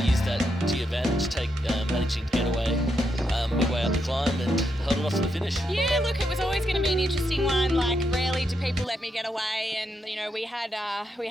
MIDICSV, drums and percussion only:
0, 0, Header, 1, 2, 480
1, 0, Start_track
1, 0, Tempo, 322581
1, 107, Time_signature, 4, 2, 24, 8
1, 13160, End_track
2, 0, Start_track
2, 0, Title_t, "Drums"
2, 116, Note_on_c, 9, 36, 62
2, 119, Note_on_c, 9, 49, 70
2, 265, Note_off_c, 9, 36, 0
2, 268, Note_off_c, 9, 49, 0
2, 591, Note_on_c, 9, 44, 52
2, 591, Note_on_c, 9, 51, 66
2, 595, Note_on_c, 9, 36, 21
2, 596, Note_on_c, 9, 38, 59
2, 740, Note_off_c, 9, 44, 0
2, 740, Note_off_c, 9, 51, 0
2, 744, Note_off_c, 9, 36, 0
2, 745, Note_off_c, 9, 38, 0
2, 899, Note_on_c, 9, 51, 45
2, 1048, Note_off_c, 9, 51, 0
2, 1078, Note_on_c, 9, 51, 55
2, 1080, Note_on_c, 9, 36, 16
2, 1227, Note_off_c, 9, 51, 0
2, 1228, Note_off_c, 9, 36, 0
2, 1552, Note_on_c, 9, 44, 52
2, 1552, Note_on_c, 9, 51, 63
2, 1556, Note_on_c, 9, 36, 21
2, 1556, Note_on_c, 9, 38, 59
2, 1701, Note_off_c, 9, 44, 0
2, 1701, Note_off_c, 9, 51, 0
2, 1705, Note_off_c, 9, 36, 0
2, 1705, Note_off_c, 9, 38, 0
2, 1858, Note_on_c, 9, 51, 43
2, 2006, Note_off_c, 9, 51, 0
2, 2035, Note_on_c, 9, 51, 59
2, 2037, Note_on_c, 9, 36, 17
2, 2184, Note_off_c, 9, 51, 0
2, 2186, Note_off_c, 9, 36, 0
2, 2334, Note_on_c, 9, 51, 45
2, 2483, Note_off_c, 9, 51, 0
2, 2512, Note_on_c, 9, 44, 49
2, 2512, Note_on_c, 9, 51, 63
2, 2516, Note_on_c, 9, 36, 21
2, 2517, Note_on_c, 9, 38, 57
2, 2661, Note_off_c, 9, 44, 0
2, 2661, Note_off_c, 9, 51, 0
2, 2665, Note_off_c, 9, 36, 0
2, 2666, Note_off_c, 9, 38, 0
2, 2810, Note_on_c, 9, 51, 68
2, 2959, Note_off_c, 9, 51, 0
2, 2993, Note_on_c, 9, 36, 18
2, 3141, Note_off_c, 9, 36, 0
2, 3467, Note_on_c, 9, 44, 56
2, 3467, Note_on_c, 9, 51, 67
2, 3471, Note_on_c, 9, 36, 23
2, 3472, Note_on_c, 9, 38, 65
2, 3616, Note_off_c, 9, 44, 0
2, 3616, Note_off_c, 9, 51, 0
2, 3620, Note_off_c, 9, 36, 0
2, 3621, Note_off_c, 9, 38, 0
2, 3772, Note_on_c, 9, 51, 44
2, 3921, Note_off_c, 9, 51, 0
2, 3950, Note_on_c, 9, 51, 54
2, 3954, Note_on_c, 9, 36, 17
2, 4099, Note_off_c, 9, 51, 0
2, 4103, Note_off_c, 9, 36, 0
2, 4112, Note_on_c, 9, 38, 26
2, 4261, Note_off_c, 9, 38, 0
2, 4277, Note_on_c, 9, 38, 45
2, 4425, Note_off_c, 9, 38, 0
2, 4434, Note_on_c, 9, 36, 25
2, 4436, Note_on_c, 9, 44, 53
2, 4436, Note_on_c, 9, 51, 62
2, 4441, Note_on_c, 9, 38, 64
2, 4583, Note_off_c, 9, 36, 0
2, 4585, Note_off_c, 9, 44, 0
2, 4585, Note_off_c, 9, 51, 0
2, 4590, Note_off_c, 9, 38, 0
2, 4732, Note_on_c, 9, 51, 46
2, 4880, Note_off_c, 9, 51, 0
2, 4899, Note_on_c, 9, 51, 57
2, 4910, Note_on_c, 9, 36, 25
2, 5048, Note_off_c, 9, 51, 0
2, 5059, Note_off_c, 9, 36, 0
2, 5377, Note_on_c, 9, 44, 53
2, 5377, Note_on_c, 9, 51, 61
2, 5382, Note_on_c, 9, 38, 67
2, 5390, Note_on_c, 9, 36, 24
2, 5526, Note_off_c, 9, 44, 0
2, 5526, Note_off_c, 9, 51, 0
2, 5531, Note_off_c, 9, 38, 0
2, 5538, Note_off_c, 9, 36, 0
2, 5864, Note_on_c, 9, 51, 61
2, 5870, Note_on_c, 9, 36, 22
2, 6012, Note_off_c, 9, 51, 0
2, 6019, Note_off_c, 9, 36, 0
2, 6341, Note_on_c, 9, 44, 48
2, 6341, Note_on_c, 9, 51, 68
2, 6346, Note_on_c, 9, 38, 67
2, 6349, Note_on_c, 9, 36, 23
2, 6490, Note_off_c, 9, 44, 0
2, 6490, Note_off_c, 9, 51, 0
2, 6494, Note_off_c, 9, 38, 0
2, 6498, Note_off_c, 9, 36, 0
2, 6649, Note_on_c, 9, 38, 47
2, 6798, Note_off_c, 9, 38, 0
2, 6820, Note_on_c, 9, 51, 63
2, 6828, Note_on_c, 9, 36, 18
2, 6969, Note_off_c, 9, 51, 0
2, 6976, Note_off_c, 9, 36, 0
2, 7294, Note_on_c, 9, 44, 55
2, 7294, Note_on_c, 9, 51, 64
2, 7298, Note_on_c, 9, 38, 63
2, 7306, Note_on_c, 9, 36, 25
2, 7442, Note_off_c, 9, 44, 0
2, 7442, Note_off_c, 9, 51, 0
2, 7447, Note_off_c, 9, 38, 0
2, 7455, Note_off_c, 9, 36, 0
2, 7602, Note_on_c, 9, 51, 43
2, 7751, Note_off_c, 9, 51, 0
2, 7780, Note_on_c, 9, 51, 50
2, 7787, Note_on_c, 9, 36, 21
2, 7929, Note_off_c, 9, 51, 0
2, 7936, Note_off_c, 9, 36, 0
2, 8269, Note_on_c, 9, 36, 20
2, 8269, Note_on_c, 9, 44, 48
2, 8269, Note_on_c, 9, 51, 62
2, 8418, Note_off_c, 9, 36, 0
2, 8418, Note_off_c, 9, 44, 0
2, 8418, Note_off_c, 9, 51, 0
2, 8745, Note_on_c, 9, 51, 58
2, 8750, Note_on_c, 9, 36, 17
2, 8894, Note_off_c, 9, 51, 0
2, 8899, Note_off_c, 9, 36, 0
2, 9231, Note_on_c, 9, 44, 50
2, 9231, Note_on_c, 9, 51, 64
2, 9233, Note_on_c, 9, 36, 19
2, 9380, Note_off_c, 9, 44, 0
2, 9380, Note_off_c, 9, 51, 0
2, 9382, Note_off_c, 9, 36, 0
2, 9539, Note_on_c, 9, 51, 41
2, 9688, Note_off_c, 9, 51, 0
2, 9714, Note_on_c, 9, 51, 53
2, 9715, Note_on_c, 9, 36, 20
2, 9863, Note_off_c, 9, 36, 0
2, 9863, Note_off_c, 9, 51, 0
2, 10195, Note_on_c, 9, 44, 50
2, 10195, Note_on_c, 9, 51, 58
2, 10196, Note_on_c, 9, 36, 15
2, 10344, Note_off_c, 9, 44, 0
2, 10344, Note_off_c, 9, 51, 0
2, 10345, Note_off_c, 9, 36, 0
2, 10503, Note_on_c, 9, 51, 44
2, 10652, Note_off_c, 9, 51, 0
2, 10674, Note_on_c, 9, 36, 24
2, 10674, Note_on_c, 9, 51, 58
2, 10822, Note_off_c, 9, 51, 0
2, 10823, Note_off_c, 9, 36, 0
2, 11147, Note_on_c, 9, 44, 59
2, 11147, Note_on_c, 9, 51, 61
2, 11149, Note_on_c, 9, 36, 20
2, 11296, Note_off_c, 9, 44, 0
2, 11296, Note_off_c, 9, 51, 0
2, 11298, Note_off_c, 9, 36, 0
2, 11448, Note_on_c, 9, 51, 45
2, 11597, Note_off_c, 9, 51, 0
2, 11625, Note_on_c, 9, 51, 56
2, 11628, Note_on_c, 9, 36, 20
2, 11774, Note_off_c, 9, 51, 0
2, 11776, Note_off_c, 9, 36, 0
2, 11930, Note_on_c, 9, 51, 47
2, 12079, Note_off_c, 9, 51, 0
2, 12098, Note_on_c, 9, 44, 56
2, 12098, Note_on_c, 9, 51, 63
2, 12102, Note_on_c, 9, 36, 22
2, 12247, Note_off_c, 9, 44, 0
2, 12247, Note_off_c, 9, 51, 0
2, 12251, Note_off_c, 9, 36, 0
2, 12398, Note_on_c, 9, 51, 70
2, 12547, Note_off_c, 9, 51, 0
2, 12574, Note_on_c, 9, 36, 23
2, 12723, Note_off_c, 9, 36, 0
2, 13049, Note_on_c, 9, 44, 50
2, 13049, Note_on_c, 9, 51, 70
2, 13052, Note_on_c, 9, 36, 22
2, 13160, Note_off_c, 9, 36, 0
2, 13160, Note_off_c, 9, 44, 0
2, 13160, Note_off_c, 9, 51, 0
2, 13160, End_track
0, 0, End_of_file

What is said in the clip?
use that to your advantage. Take uh, managing to get away um, midway up the climb and hold it off to the finish. Yeah, look, it was always going to be an interesting one. Like, rarely do people let me get away, and you know, we had uh, we